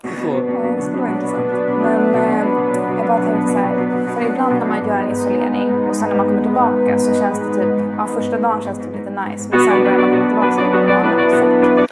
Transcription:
X:1
M:4/4
L:1/16
Q:1/4=101
K:Bdor
V:1 name="Viola section"
z16 | z16 | z16 | z16 |
[B,F] [Fd] [DB] [Fd] [B,F] z [DB] [Fd] [B,F] [Fd] [DB] [Fd] [B,F] z [DB] [Fd] |]
V:2 name="French horn section"
z16 | z16 | z16 | z16 |
F4 D3 C B,2 E6 |]
V:3 name="Analog synth pad"
[F,B,DB]16- | [F,B,DB]16 | [G,B,^DB]16- | [G,B,^DB]16 |
[F,B,DB]16 |]
V:4 name="Cello section" clef=bass
B,, B,, B,, B,, B,, B,, B,, B,, B,, B,, B,, B,, B,, z B,, B,, | B,, B,, B,, B,, B,, B,, B,, B,, B,, B,, B,, B,, B,, z B,, B,, | G,, G,, G,, G,, G,, G,, G,, G,, G,, G,, G,, G,, G,, z G,, G,, | G,, G,, G,, G,, G,, G,, G,, G,, G,, G,, G,, G,, G,, z G,, G,, |
B,, B,, B,, B,, B,, z B,, B,, B,, B,, B,, B,, B,, z B,, B,, |]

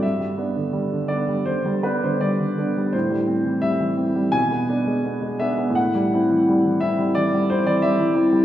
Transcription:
X:1
M:4/4
L:1/16
Q:1/4=85
K:Ador
V:1 name="Grand piano"
e6 d2 c2 B c d4 | c4 e4 ^g6 e2 | f6 e2 d2 c d e4 |]
V:2 name="Grand piano" clef=bass
G,, G, [B,D] D, G, D, [B,D] G, D, G, [B,D] D, G, D, [B,D] G, | A,, G, C E, G, E, C G, B,, B, [B,D] ^G, B, G, [B,D] B, | A,, G, [CE] E, G, E, [CE] G, E, G, [CE] E, G, E, [CE] G, |]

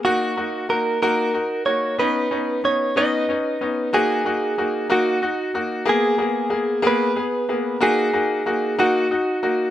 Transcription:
X:1
M:6/8
L:1/8
Q:3/8=62
K:Ebm
V:1 name="Clean electric guitar"
G2 B B2 d | =B2 ^c [B^d]3 | A3 G3 | A3 c3 |
A3 G3 |]
V:2 name="Grand piano"
[B,EG] [B,EG] [B,EG] [B,EG] [EG] [B,EG] | [=B,^C^D] [B,CD] [B,CD] [B,CD] [CD] [B,CD] | [B,EG] [B,EG] [B,EG] [B,EG] [EG] [B,EG] | [B,CA] [B,CA] [B,CA] [B,CA] [CA] [B,CA] |
[B,EG] [B,EG] [B,EG] [B,EG] [EG] [B,EG] |]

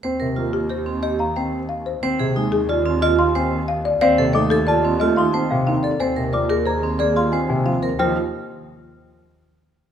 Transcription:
X:1
M:6/4
L:1/8
Q:1/4=181
K:Eb
V:1 name="Celesta"
z6 z b z4 | z6 z c' z4 | f z d' z =a z2 c' z f z2 | a z d' z b z2 c' z a z2 |
g z8 z3 |]
V:2 name="Marimba"
z3 G c z e f g z f c | z3 A d z e f a z f d | d z e =A d z e f =a z f d | c z d A c z d f a z f c |
c z8 z3 |]
V:3 name="Vibraphone"
c B F z G C G z c z3 | c A E z F C F z c z3 | c =A E A F C F E c z C A | c B F B A C A F c z C B |
F z8 z3 |]
V:4 name="Grand piano"
C C, B, z4 z C z3 | C C, A, z4 z C z3 | C C, =A, z3 A, z C C, E, z | C C, B, z3 B, z C C, F, z |
F, z8 z3 |]
V:5 name="Double bass section" clef=bass
E,,12 | E,,12 | E,,12 | E,,12 |
E,, z8 z3 |]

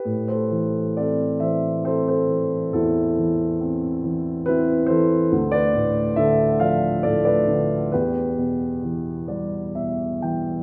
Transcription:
X:1
M:3/4
L:1/16
Q:1/4=68
K:Am
V:1 name="Grand piano"
[GB] [Ac]3 [Ad]2 [ce]2 [Ac] [Ac]3 | [EA]8 [EB]2 [Ac]2- | [Ac] [Bd]3 [Ae]2 [df]2 [Ad] [Bd]3 | [GB]8 z4 |]
V:2 name="Grand piano" clef=bass
A,,2 E,2 C2 E,2 C2 E,2 | E,,2 E,2 C2 E,2 C2 E,2 | D,,2 A,,2 D,2 F,2 A,,2 D,2 | E,,2 B,,2 E,2 [G,d]2 [B,,e]2 [E,g]2 |]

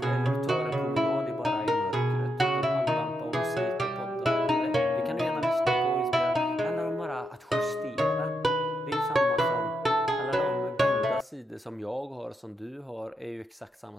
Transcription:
X:1
M:4/4
L:1/16
Q:1/4=64
K:B
V:1 name="Lute"
G2 F2 E2 D A G2 F E D2 G2 | =G2 E D _D2 ^D E F2 E D z4 | [K:E] d2 c2 B2 A c B2 A G B2 c2 |]
V:2 name="Lute" clef=bass
B,, C, D, C,4- C, B,,2 C,2 D,2 E, F, | =G,2 ^G,2 _B,4 =B,4 G,4 | [K:E] G,2 D,6 E,4 F,2 G, A, |]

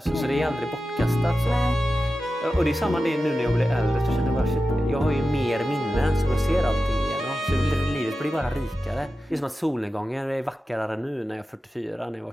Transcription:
X:1
M:4/4
L:1/16
Q:"Swing 16ths" 1/4=97
K:C#dor
V:1 name="Fiddle"
G8 c6 B2 | A12 z4 | G8 c6 d2- | d4 c2 B2 c4 z4 |]
V:2 name="Trombone"
z16 | z4 D4 =G4 =A3 z | z16 | z16 |]
V:3 name="Tine electric piano"
[E,B,CDG]2 z4 [E,B,CDF]2 z8 | z2 [E,A,CD=G]2 z6 [=G,B,^B,EA]2 z2 [^G,=B,DFA]2 | [G,B,DFA]2 z4 [G,B,DFA]6 z4 | [G,CEFGA]6 z4 [=A,=DE^Ec]2 z2 [A,D=E=F=c]2 |]
V:4 name="Upright bass" clef=bass
C,,3 z3 A,,,6- A,,, z3 | D,,3 z3 A,,,6 =A,,,4 | G,,,3 z3 F,,,6- F,,, z3 | F,,,3 z3 E,,,2 F,,,2 A,,,2 =D,, z =C,, ^C,, |]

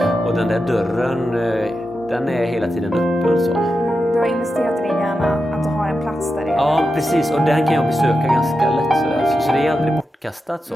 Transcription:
X:1
M:4/4
L:1/16
Q:1/4=48
K:Eb
V:1 name="Upright piano"
d8- d c B A B c e d | e4 f g f a g a b a g f g2 |]
V:2 name="Upright piano"
B,,, F, B, F B, F B, F, F,, F, B, F B, F B, F, | E,, E, B, G E G B, E, B,, E, B, G E G B, E, |]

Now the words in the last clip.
Och den där dörren eh, den är hela tiden öppen så. Mm, du har investerat i din hjärna, att du har en plats där det är Ja precis och den kan jag besöka ganska lätt sådär. Okay. Så, så det är aldrig bortkastat så.